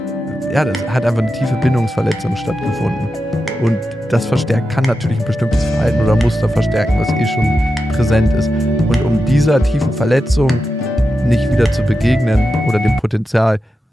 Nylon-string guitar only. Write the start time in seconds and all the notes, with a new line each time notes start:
Already playing: G3 C4 D4 E4 B4
0.72 G3 C4 D4 E4 B4
1.40 G3 C4 D4 E4 B4
2.61 B3 C#4 G#4
2.66 E4 A4
3.46 B3 C#4 E4 G#4 A4
4.14 G#3 B3 C#4 E4 A4
4.47 C#3 G#3 B3
4.52 E4 B4
5.51 A3 D4 E4 F#4 D5
6.19 A3 D4 E4 F#4 D5
6.86 A3 D4 E4 F#4 C#5
8.07 A3 D4 E4
8.11 F#4 D5
8.91 A3 D4 E4 F#4 D5
9.59 A3 D4 E4 F#4 C#5
10.79 B2 D4 E4
10.83 G4 C5
11.64 B2 D4 E4 G4 C5
12.33 B3 D4 E4 G4 C5